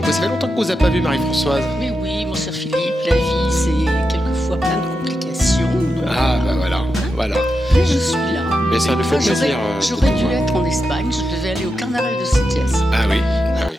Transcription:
Already playing: steel-string acoustic guitar E3 G3 B3
0.03 steel-string acoustic guitar G2, mandolin E4, snare, ride
0.42 steel-string acoustic guitar A2
0.80 upright bass B1, steel-string acoustic guitar B2, mandolin D#4, kick, ride
1.19 steel-string acoustic guitar D#3, ride
1.56 mandolin D#4, ride
1.97 steel-string acoustic guitar D#4
2.34 steel-string acoustic guitar D#3, snare, ride
2.73 steel-string acoustic guitar D#4, mandolin C5
3.11 upright bass C2, steel-string acoustic guitar C3 E3 A3 C4, mandolin B4, kick, ride
3.50 steel-string acoustic guitar E3
3.87 steel-string acoustic guitar A3, mandolin A4, ride
4.26 steel-string acoustic guitar C4
4.62 steel-string acoustic guitar E3, mandolin F#4, snare, ride
5.02 steel-string acoustic guitar C4
5.39 upright bass B1, steel-string acoustic guitar B2, mandolin E4, kick, ride
5.78 steel-string acoustic guitar E3, ride
6.16 upright bass B1, steel-string acoustic guitar B2, mandolin D#4, ride
6.54 steel-string acoustic guitar D#3
6.94 snare, ride
7.32 steel-string acoustic guitar D#4, mandolin C5
7.69 steel-string acoustic guitar E2, upright bass E2, kick, ride
7.74 mandolin B4
8.08 steel-string acoustic guitar E3
8.13 mandolin A4
8.48 steel-string acoustic guitar G3, mandolin G4, ride
8.85 steel-string acoustic guitar B3
9.23 steel-string acoustic guitar E3, snare, ride
9.30 mandolin E4
9.64 steel-string acoustic guitar B3
10.00 upright bass B1, steel-string acoustic guitar B2 D#3 B3 D#4 F#4, kick, ride
10.06 mandolin D#4
10.39 steel-string acoustic guitar D#3, ride
10.78 ride
10.83 mandolin D#4
11.18 steel-string acoustic guitar D#4
11.55 steel-string acoustic guitar A2, snare, ride
11.95 steel-string acoustic guitar B2, mandolin C5
12.32 upright bass C2, steel-string acoustic guitar C3, mandolin B4, kick, ride
12.71 steel-string acoustic guitar E3, mandolin A4
13.09 steel-string acoustic guitar A3, mandolin E4, ride
13.48 steel-string acoustic guitar C4

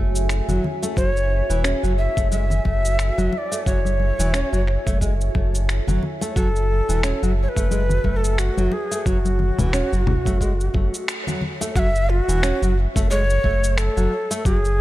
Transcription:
Already playing: analog synth bass F#1, nylon-string guitar A3, ambient pad F#4 C#5 E5 G#5
0.15 shaker
0.29 finger snap, shaker
0.48 analog synth bass F#1, nylon-string guitar F#3, high conga, low conga, shaker
0.64 low conga
0.82 nylon-string guitar A3, muted conga, shaker
0.97 analog synth bass F#1, nylon-string guitar F#3, native american-style wooden flute C#5, kick, shaker
1.17 shaker
1.50 analog synth bass E1, nylon-string guitar E3, shaker
1.64 nylon-string guitar C#4, finger snap, shaker
1.83 analog synth bass F#1, nylon-string guitar F#3, shaker
1.98 native american-style wooden flute E5
2.17 analog synth bass F#1, nylon-string guitar A3, kick, shaker
2.31 nylon-string guitar G#3, native american-style wooden flute E5, high conga, shaker
2.50 low conga, shaker
2.65 analog synth bass F#1, nylon-string guitar A3, kick, muted conga, high conga
2.85 shaker
2.99 finger snap, shaker
3.18 analog synth bass F#1, nylon-string guitar F#3, muted conga, high conga, shaker
3.33 native american-style wooden flute E5, muted conga
3.38 native american-style wooden flute D5
3.52 nylon-string guitar A3, shaker
3.66 analog synth bass F#1, nylon-string guitar F#3, native american-style wooden flute C#5, kick, shaker
3.85 high conga, shaker
4.00 high conga
4.19 analog synth bass E1, nylon-string guitar E3, muted conga, shaker
4.34 nylon-string guitar C#4, finger snap, shaker
4.53 analog synth bass F#1, nylon-string guitar F#3, shaker
4.67 finger snap
4.86 analog synth bass F#1, nylon-string guitar A3, kick, high conga, shaker
5.01 nylon-string guitar G#3, kick, shaker
5.21 shaker
5.35 analog synth bass F#1, nylon-string guitar A3, kick, muted conga, high conga
5.55 shaker
5.69 finger snap, shaker
5.87 analog synth bass F#1, nylon-string guitar F#3, high conga, low conga, shaker
6.03 low conga
6.21 nylon-string guitar A3, muted conga, shaker
6.36 analog synth bass F#1, nylon-string guitar F#3, native american-style wooden flute A4, kick, shaker
6.56 shaker
6.89 analog synth bass E1, nylon-string guitar E3, shaker
7.03 nylon-string guitar C#4, finger snap, shaker
7.23 analog synth bass F#1, nylon-string guitar F#3, shaker
7.42 native american-style wooden flute C#5
7.49 native american-style wooden flute B4
7.56 analog synth bass F#1, nylon-string guitar A3, kick, shaker
7.71 nylon-string guitar G#3, high conga, shaker
7.89 low conga, shaker
8.04 analog synth bass F#1, nylon-string guitar A3, kick, muted conga, high conga
8.16 native american-style wooden flute A4
8.24 shaker
8.38 native american-style wooden flute F#4, finger snap, shaker
8.57 analog synth bass F#1, nylon-string guitar F#3, muted conga, high conga, shaker
8.72 native american-style wooden flute G#4, muted conga
8.91 nylon-string guitar A3, shaker
9.06 analog synth bass F#1, nylon-string guitar F#3, native american-style wooden flute F#4, kick, shaker
9.25 high conga, shaker
9.39 high conga, low conga
9.59 analog synth bass E1, nylon-string guitar E3, muted conga, low conga, shaker
9.73 nylon-string guitar C#4, finger snap, shaker
9.92 analog synth bass F#1, nylon-string guitar F#3, shaker
10.07 finger snap, low conga
10.25 analog synth bass F#1, nylon-string guitar A3, kick, high conga, shaker
10.41 nylon-string guitar G#3, kick, shaker
10.61 shaker
10.74 analog synth bass F#1, nylon-string guitar A3, kick, muted conga, high conga
10.94 shaker
11.08 finger snap, shaker
11.27 nylon-string guitar F#3, high conga, low conga, shaker
11.41 low conga
11.61 nylon-string guitar A3, muted conga, shaker
11.75 analog synth bass F#1, nylon-string guitar F#3, native american-style wooden flute E5 F#5, kick, shaker
11.95 shaker
12.10 native american-style wooden flute F#4
12.28 analog synth bass E1, nylon-string guitar E3, shaker
12.43 nylon-string guitar C#4, finger snap, shaker
12.62 analog synth bass F#1, nylon-string guitar F#3, shaker
12.96 analog synth bass F#1, nylon-string guitar A3, kick, shaker
13.11 nylon-string guitar G#3, native american-style wooden flute C#5, shaker
13.30 shaker
13.44 analog synth bass F#1, nylon-string guitar A3, kick
13.64 shaker
13.78 native american-style wooden flute A4, finger snap, shaker
13.97 analog synth bass F#1, nylon-string guitar F#3, shaker
14.31 nylon-string guitar A3, shaker
14.45 analog synth bass F#1, nylon-string guitar F#3, native american-style wooden flute G#4, kick, shaker
14.65 shaker

